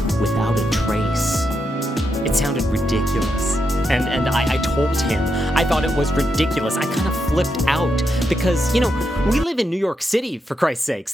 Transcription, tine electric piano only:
0.05 1.91 A3 medium
0.05 1.92 E4 medium
0.10 1.94 G4 medium
0.10 1.95 C#5 medium
2.11 2.23 A3 medium
2.11 2.24 E4 medium
2.11 2.25 G4 medium
2.11 2.25 C#5 medium
2.26 2.55 A3 medium
2.26 2.55 E4 medium
2.26 2.56 G4 medium
2.30 2.57 B4 medium
2.56 4.41 A#3 medium
2.56 4.43 E4 medium
2.61 4.44 F#4 medium
2.61 4.45 C#5 medium
5.05 6.91 A#3 medium
5.05 6.93 E4 medium
5.11 6.94 F#4 medium
5.11 6.95 C#5 medium
7.55 9.41 B3 medium
7.55 9.42 D4 medium
7.61 9.44 A4 medium
7.61 9.44 C#5 medium

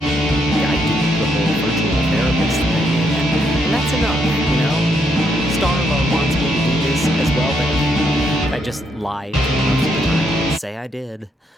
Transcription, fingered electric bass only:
0.06 0.25 D2 medium
0.29 0.48 D2 medium
0.53 0.72 D2 medium
0.76 0.95 G#1 medium
0.98 1.18 A1 medium
1.21 1.41 D2 medium
1.45 1.64 A1 medium
1.68 1.87 A1 medium
1.92 2.11 C2 medium
2.15 2.34 C2 medium
2.37 2.57 C2 medium
2.61 2.81 A1 medium
2.84 3.04 A1 medium
3.08 3.27 D2 medium
3.31 3.50 C#2 medium
3.54 3.73 D2 medium
3.78 3.97 D2 medium
4.01 4.20 D2 medium
4.23 4.43 D2 medium
4.47 4.66 G1 medium
4.69 4.89 A1 medium
4.94 5.13 D2 medium
5.16 5.36 A1 medium
5.40 5.59 B1 medium
5.63 5.83 C2 medium
5.86 6.06 C2 medium
6.10 6.29 C2 medium
6.34 6.53 A1 medium
6.57 6.76 A1 medium
6.80 6.99 D2 medium
7.02 7.22 E2 medium
7.27 7.46 D2 medium
7.49 7.69 D2 medium
7.73 7.92 D2 medium
7.96 8.16 D2 medium
8.19 8.39 G#1 medium
9.35 9.55 C2 medium
9.59 9.78 C2 loud
9.80 10.00 G#1 medium
10.05 10.24 A1 medium
10.27 10.47 A1 medium
10.49 10.59 D2 medium

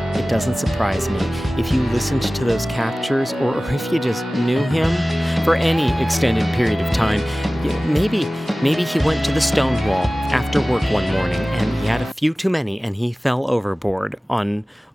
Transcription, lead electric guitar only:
4.56 4.63 D#5 medium
4.82 5.09 E5 medium
5.10 5.64 E5 loud
5.62 6.10 G#5 loud
6.15 6.68 F#5 loud
6.69 6.94 E5 loud
6.96 7.43 B4 medium
8.74 9.01 D#5 loud
9.03 9.27 E5 loud
9.28 9.76 E5 loud
9.81 10.33 G#5 loud
10.33 10.85 F#5 loud
10.85 11.10 E5 loud
11.09 11.57 C5 medium

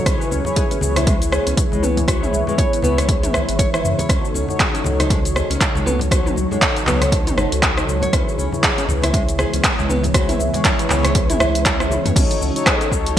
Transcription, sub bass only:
0.06 0.16 C#2 medium
0.31 0.41 C#2 medium
0.82 1.39 C#2 loud
1.47 1.54 C#2 medium
1.72 2.27 C#2 medium
2.33 2.43 C#2 medium
2.83 3.28 C#2 loud
3.33 3.43 C#2 medium
3.48 3.78 G#1 loud
3.84 3.94 F#2 medium
4.09 4.19 C#2 loud
4.34 4.44 C#2 medium
4.85 5.42 C#2 loud
5.50 5.57 C#2 medium
5.75 6.30 C#2 medium
6.36 6.46 C#2 medium
6.87 7.31 C#2 loud
7.37 7.47 G#1 medium
7.52 7.82 C#2 loud
7.88 8.06 C#2 loud
8.13 8.23 C#2 medium
8.38 8.48 C#2 medium
8.88 9.45 C#2 loud
9.53 9.60 C#2 medium
9.78 10.34 C#2 medium
10.39 10.49 C#2 medium
10.90 11.34 C#2 loud
11.40 11.97 C#2 medium
12.05 12.12 F#2 medium
12.16 12.26 C#2 loud
12.41 12.51 C#2 medium
12.91 13.19 C#2 loud

